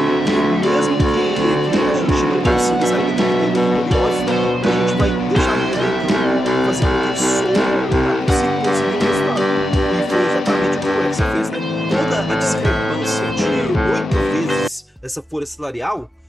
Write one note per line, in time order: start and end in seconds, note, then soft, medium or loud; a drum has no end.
0.00 0.17 D2 loud
0.00 0.23 D3 medium
0.00 0.63 E5 loud
0.07 0.25 A3 medium
0.07 0.25 C4 medium
0.07 0.27 F#4 medium
0.24 0.54 D2 loud
0.24 0.60 D3 medium
0.24 0.62 A3 medium
0.24 0.62 C4 medium
0.24 0.64 F#4 loud
0.24 snare loud
0.24 ride medium
0.61 0.90 D2 loud
0.61 1.17 D3 medium
0.61 0.82 A3 medium
0.61 0.80 C4 medium
0.61 0.78 F#4 medium
0.61 1.00 D5 loud
0.61 ride medium
0.80 1.19 A3 medium
0.80 1.17 C4 medium
0.80 1.16 F#4 medium
0.80 muted overdriven electric guitar stroke medium
0.80 snare soft
1.00 1.27 D2 medium
1.00 2.05 D5 medium
1.00 kick loud
1.00 ride loud
1.17 1.35 A3 medium
1.17 1.36 C4 medium
1.17 1.37 F#4 medium
1.35 1.63 D2 medium
1.35 1.70 D3 medium
1.35 1.55 A3 medium
1.35 1.54 C4 medium
1.35 1.52 F#4 medium
1.35 ride medium
1.53 1.71 A3 medium
1.53 1.72 C4 medium
1.53 1.73 F#4 medium
1.53 muted overdriven electric guitar stroke medium
1.71 2.00 D2 loud
1.71 2.06 D3 loud
1.71 2.07 A3 loud
1.71 2.08 C4 loud
1.71 2.10 F#4 loud
1.71 snare loud
1.71 ride medium
2.07 2.36 D2 loud
2.07 2.42 D3 medium
2.07 2.28 A3 medium
2.07 2.26 C4 medium
2.07 2.25 F#4 medium
2.07 kick medium
2.07 ride medium
2.26 2.44 A3 medium
2.26 2.43 C4 medium
2.26 2.42 F#4 medium
2.43 2.99 B2 medium
2.43 2.72 B2 loud
2.43 2.99 F#3 medium
2.43 2.64 B3 medium
2.43 2.63 D4 loud
2.43 2.61 F#4 loud
2.43 2.83 F#5 loud
2.43 kick loud
2.43 ride loud
2.62 3.01 B3 medium
2.62 3.00 D4 medium
2.62 2.97 F#4 medium
2.62 snare soft
2.81 3.09 B2 medium
2.81 3.51 E5 loud
2.81 ride medium
2.99 3.17 F#3 medium
2.99 3.17 B3 medium
2.99 3.18 D4 medium
2.99 3.19 F#4 medium
3.16 3.90 B2 loud
3.16 3.45 B2 medium
3.16 3.51 F#3 loud
3.16 3.53 B3 loud
3.16 3.55 D4 loud
3.16 3.55 F#4 loud
3.16 snare loud
3.16 ride medium
3.53 3.82 B2 loud
3.53 4.08 F#3 medium
3.53 3.74 B3 medium
3.53 3.73 D4 medium
3.53 3.70 F#4 medium
3.53 ride medium
3.71 4.11 B3 medium
3.71 4.10 D4 medium
3.71 4.07 F#4 medium
3.71 muted overdriven electric guitar stroke medium
3.71 snare soft
3.91 4.18 B2 medium
3.91 4.29 D5 medium
3.91 kick loud
3.91 ride loud
4.08 4.26 F#3 medium
4.08 4.27 B3 medium
4.08 4.28 D4 medium
4.08 4.28 F#4 medium
4.26 4.62 B2 medium
4.26 4.55 B2 medium
4.26 4.62 F#3 medium
4.26 4.47 B3 medium
4.26 4.46 D4 medium
4.26 4.43 F#4 medium
4.26 4.63 C5 loud
4.26 ride medium
4.45 4.63 B3 medium
4.45 4.64 D4 medium
4.45 4.65 F#4 medium
4.45 muted overdriven electric guitar stroke medium
4.62 5.34 B2 loud
4.62 4.91 B2 medium
4.62 4.98 F#3 loud
4.62 5.00 B3 loud
4.62 5.01 D4 loud
4.62 5.01 F#4 loud
4.62 5.14 B4 loud
4.62 snare loud
4.62 ride medium
4.99 5.34 B2 medium
4.99 5.34 F#3 medium
4.99 5.20 B3 medium
4.99 5.20 D4 medium
4.99 5.17 F#4 medium
4.99 kick medium
4.99 ride medium
5.18 5.36 F#3 medium
5.18 5.36 B3 medium
5.18 5.38 D4 medium
5.18 5.34 F#4 medium
5.36 5.64 C2 loud
5.36 5.91 C3 loud
5.36 6.10 G3 medium
5.36 5.57 C4 loud
5.36 5.56 E4 loud
5.36 5.54 G4 medium
5.36 5.74 C5 loud
5.36 kick loud
5.36 tambourine medium
5.36 crash loud
5.55 5.93 C4 medium
5.55 5.92 E4 medium
5.55 5.91 G4 medium
5.55 snare soft
5.73 6.01 C2 medium
5.73 6.28 E5 loud
5.73 ride medium
5.73 tambourine medium
5.91 6.10 G3 medium
5.91 6.10 C4 medium
5.91 6.11 E4 medium
5.91 6.12 G4 medium
6.09 6.37 C2 loud
6.09 6.82 C3 medium
6.09 6.44 G3 loud
6.09 6.45 C4 loud
6.09 6.47 E4 loud
6.09 6.48 G4 loud
6.09 snare loud
6.09 ride medium
6.09 tambourine medium
6.28 6.47 D5 loud
6.45 6.73 C2 loud
6.45 7.19 G3 medium
6.45 6.66 C4 medium
6.45 6.65 E4 medium
6.45 6.63 G4 medium
6.45 6.83 D5 loud
6.45 ride medium
6.45 tambourine medium
6.64 7.02 C4 medium
6.64 7.01 E4 medium
6.64 6.99 G4 medium
6.64 muted overdriven electric guitar stroke medium
6.64 snare soft
6.82 7.10 C2 loud
6.82 7.88 D5 medium
6.82 kick loud
6.82 ride loud
6.82 tambourine soft
7.00 7.19 G3 medium
7.00 7.19 C4 medium
7.00 7.21 E4 medium
7.00 7.22 G4 medium
7.18 7.46 C2 medium
7.18 7.53 C3 medium
7.18 7.55 G3 medium
7.18 7.38 C4 medium
7.18 7.38 E4 medium
7.18 ride medium
7.18 tambourine medium
7.22 7.36 G4 medium
7.37 7.55 C4 medium
7.37 7.57 E4 medium
7.37 7.57 G4 medium
7.37 muted overdriven electric guitar stroke soft
7.54 7.83 C2 loud
7.54 8.25 C3 loud
7.54 7.90 G3 loud
7.54 7.91 C4 loud
7.54 7.93 E4 loud
7.54 7.93 G4 loud
7.54 snare loud
7.54 ride medium
7.54 tambourine medium
7.91 8.19 C2 loud
7.91 8.26 C3 medium
7.91 8.27 G3 medium
7.91 8.10 C4 medium
7.91 8.10 E4 medium
7.91 8.08 G4 medium
7.91 kick medium
7.91 ride medium
8.08 8.27 C4 medium
8.08 8.28 E4 medium
8.08 8.29 G4 medium
8.13 8.29 G3 medium
8.26 8.82 G2 loud
8.26 8.56 G2 loud
8.26 8.82 D3 medium
8.26 8.46 G3 medium
8.26 8.46 B3 loud
8.26 8.45 D4 loud
8.26 8.43 G4 loud
8.26 8.67 F#5 loud
8.26 kick loud
8.26 ride loud
8.26 tambourine medium
8.44 8.83 G3 medium
8.44 8.83 B3 medium
8.44 8.81 D4 medium
8.44 8.80 G4 medium
8.64 8.92 G2 medium
8.64 9.00 E5 medium
8.64 ride medium
8.64 tambourine medium
8.82 9.00 G3 medium
8.82 9.00 B3 medium
8.82 9.00 D4 medium
8.82 9.01 G4 medium
8.99 9.73 G2 medium
8.99 9.29 G2 loud
8.99 9.74 D3 loud
8.99 9.34 G3 loud
8.99 9.36 B3 loud
8.99 9.36 D4 loud
8.99 9.38 G4 loud
8.99 9.38 E5 medium
8.99 snare loud
8.99 ride loud
8.99 tambourine loud
9.36 9.65 G2 loud
9.36 9.56 G3 medium
9.36 9.55 B3 medium
9.36 9.54 D4 medium
9.36 9.53 G4 medium
9.36 10.80 D5 medium
9.36 ride medium
9.36 tambourine medium
9.54 9.93 G3 medium
9.54 9.92 B3 medium
9.54 9.91 D4 medium
9.54 9.90 G4 medium
9.54 muted overdriven electric guitar stroke medium
9.54 snare soft
9.73 10.01 G2 medium
9.73 kick loud
9.73 ride loud
9.91 10.08 G3 medium
9.91 10.09 B3 medium
9.91 10.10 D4 medium
9.91 10.11 G4 medium
10.09 10.38 G2 medium
10.09 10.28 D3 medium
10.09 10.30 G3 medium
10.09 10.28 B3 medium
10.09 10.28 D4 medium
10.09 10.27 G4 medium
10.09 ride medium
10.09 tambourine medium
10.28 10.45 G3 medium
10.28 10.46 B3 medium
10.28 10.46 D4 medium
10.28 10.47 G4 medium
10.28 muted overdriven electric guitar stroke soft
10.45 11.17 G2 loud
10.45 10.74 G2 medium
10.45 11.17 D3 loud
10.45 10.81 G3 loud
10.45 10.82 B3 loud
10.45 10.83 D4 loud
10.45 10.84 G4 loud
10.45 snare medium
10.45 ride medium
10.45 tambourine loud
10.81 11.11 G2 medium
10.81 11.17 D3 medium
10.81 11.03 G3 medium
10.81 11.02 B3 medium
10.81 11.01 D4 medium
10.81 ride medium
10.85 10.99 G4 medium
11.01 11.19 G3 medium
11.01 11.19 B3 medium
11.01 11.18 D4 medium
11.01 11.17 G4 medium
11.18 12.29 A2 medium
11.18 11.46 A2 loud
11.18 11.90 E3 medium
11.18 11.91 A3 medium
11.18 11.91 C4 loud
11.18 11.93 E4 medium
11.18 kick loud
11.18 open hi-hat medium
11.38 snare soft
11.54 11.93 C5 medium
11.91 12.19 A2 medium
11.91 12.64 E3 medium
11.91 12.30 A3 medium
11.91 12.28 C4 medium
11.91 12.26 E4 medium
11.91 12.47 D5 medium
11.91 snare loud
11.91 open hi-hat medium
12.28 12.55 A2 medium
12.28 12.65 A3 medium
12.28 12.66 C4 medium
12.28 12.66 E4 medium
12.47 12.65 C5 medium
12.47 snare soft
12.64 13.75 A2 medium
12.64 12.92 A2 loud
12.64 13.35 E3 medium
12.64 13.37 A3 medium
12.64 13.38 C4 medium
12.64 13.39 E4 loud
12.64 13.03 E5 medium
12.64 kick loud
12.64 open hi-hat medium
13.02 13.29 A2 medium
13.02 13.72 C5 medium
13.37 13.66 E2 medium
13.37 14.09 E3 medium
13.37 14.10 A3 medium
13.37 14.10 C4 medium
13.37 14.11 E4 medium
13.37 snare medium
13.37 open hi-hat medium
13.74 14.02 A2 medium
13.74 kick medium
14.10 14.68 G2 medium
14.10 14.38 G2 medium
14.10 14.68 D3 medium
14.10 14.68 G3 medium
14.10 14.68 B3 medium
14.10 14.68 D4 loud
14.10 kick loud
14.10 open hi-hat medium
14.31 snare soft
14.48 14.68 G2 medium
14.48 14.68 C5 medium